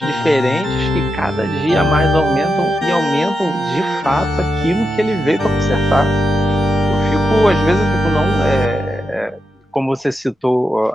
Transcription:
0.00 0.60 A#4 medium
0.00 0.60 G5 medium
0.00 0.60 A#5 medium
0.13 0.55 A#2 medium
0.63 1.07 C2 medium
0.63 1.07 C3 medium
0.63 1.65 A4 medium
0.63 1.65 A5 medium
1.15 1.60 G2 medium
1.69 2.15 D2 medium
1.69 2.15 D3 medium
1.69 2.77 G4 medium
1.69 2.77 D5 medium
1.69 2.77 G5 loud
2.24 2.72 G3 medium
2.81 3.32 A#3 medium
2.81 4.00 A#4 medium
2.81 4.00 G5 medium
2.81 3.99 A#5 loud
3.41 3.94 F3 medium
4.04 4.60 D2 medium
4.04 4.60 D3 medium
4.04 5.36 A4 medium
4.04 5.36 F#5 medium
4.04 5.36 A5 medium
4.71 5.30 A2 medium
5.39 8.63 G1 medium
5.39 8.64 G2 medium
5.39 8.64 D3 medium
5.39 8.64 A#3 soft
5.39 8.64 D4 medium
5.39 8.64 G4 medium
5.39 8.64 A#4 medium
5.39 8.64 G5 medium

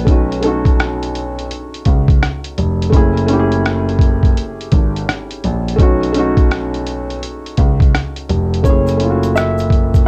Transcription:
0.00 0.39 B4 loud
0.05 1.46 B1 medium
0.05 0.33 A3 medium
0.05 0.34 C#4 medium
0.05 kick loud
0.05 closed hi-hat medium
0.09 0.35 D#4 medium
0.09 0.36 F#4 medium
0.32 closed hi-hat soft
0.41 1.39 A3 medium
0.41 1.40 C#4 medium
0.41 2.53 A4 loud
0.41 closed hi-hat medium
0.45 1.41 D#4 medium
0.45 1.43 F#4 medium
0.65 kick medium
0.65 closed hi-hat soft
0.80 cross-stick loud
0.80 closed hi-hat medium
1.03 closed hi-hat soft
1.15 closed hi-hat medium
1.39 closed hi-hat soft
1.51 closed hi-hat medium
1.74 closed hi-hat soft
1.85 2.17 C#2 medium
1.85 kick medium
1.85 closed hi-hat medium
2.08 kick loud
2.08 closed hi-hat soft
2.23 cross-stick loud
2.23 closed hi-hat medium
2.44 closed hi-hat soft
2.58 2.89 F1 loud
2.58 closed hi-hat medium
2.82 closed hi-hat soft
2.90 4.32 F#1 loud
2.90 3.18 A3 medium
2.90 3.19 C#4 medium
2.90 kick loud
2.90 closed hi-hat medium
2.94 3.20 E4 medium
2.94 3.21 G#4 loud
3.17 closed hi-hat soft
3.26 4.25 A3 loud
3.26 4.26 C#4 loud
3.26 closed hi-hat medium
3.31 4.27 E4 medium
3.31 3.39 G4 medium
3.39 4.32 G#4 loud
3.52 closed hi-hat soft
3.66 cross-stick loud
3.66 closed hi-hat medium
3.89 closed hi-hat soft
3.99 kick medium
3.99 closed hi-hat medium
4.23 kick medium
4.23 closed hi-hat medium
4.37 closed hi-hat medium
4.61 closed hi-hat soft
4.72 5.03 G#1 loud
4.72 kick medium
4.72 closed hi-hat medium
4.96 closed hi-hat soft
5.09 cross-stick loud
5.09 closed hi-hat medium
5.31 closed hi-hat medium
5.44 5.75 A#1 medium
5.44 closed hi-hat medium
5.68 closed hi-hat soft
5.76 7.18 B1 loud
5.76 6.04 A3 medium
5.76 6.05 C#4 medium
5.76 kick loud
5.76 closed hi-hat medium
5.80 6.06 D#4 medium
5.80 6.07 F#4 loud
6.03 closed hi-hat soft
6.13 7.11 A3 medium
6.13 7.12 C#4 medium
6.13 closed hi-hat medium
6.17 7.13 D#4 medium
6.17 7.14 F#4 loud
6.37 kick medium
6.37 closed hi-hat soft
6.51 cross-stick loud
6.51 closed hi-hat medium
6.74 closed hi-hat soft
6.87 closed hi-hat medium
7.10 closed hi-hat soft
7.23 closed hi-hat medium
7.46 closed hi-hat soft
7.57 7.89 C#2 loud
7.57 kick medium
7.57 closed hi-hat medium
7.80 kick loud
7.80 closed hi-hat soft
7.95 cross-stick loud
7.95 closed hi-hat medium
8.16 closed hi-hat soft
8.29 8.60 F1 loud
8.29 closed hi-hat medium
8.54 closed hi-hat soft
8.63 10.03 F#1 medium
8.63 8.90 A3 medium
8.63 8.91 C#4 medium
8.63 9.38 C#5 loud
8.63 kick loud
8.63 closed hi-hat medium
8.63 shaker medium
8.67 8.93 E4 medium
8.67 8.94 G#4 medium
8.87 closed hi-hat soft
8.87 shaker soft
8.97 9.96 A3 medium
8.97 9.97 C#4 medium
8.97 closed hi-hat medium
9.01 9.98 E4 medium
9.01 9.10 F4 medium
9.10 10.03 F#4 medium
9.23 closed hi-hat soft
9.23 shaker medium
9.36 10.07 E5 loud
9.36 cross-stick loud
9.36 closed hi-hat medium
9.36 shaker medium
9.58 closed hi-hat soft
9.58 shaker medium
9.70 kick medium
9.70 closed hi-hat medium
9.94 kick medium
9.94 closed hi-hat soft
9.94 shaker medium

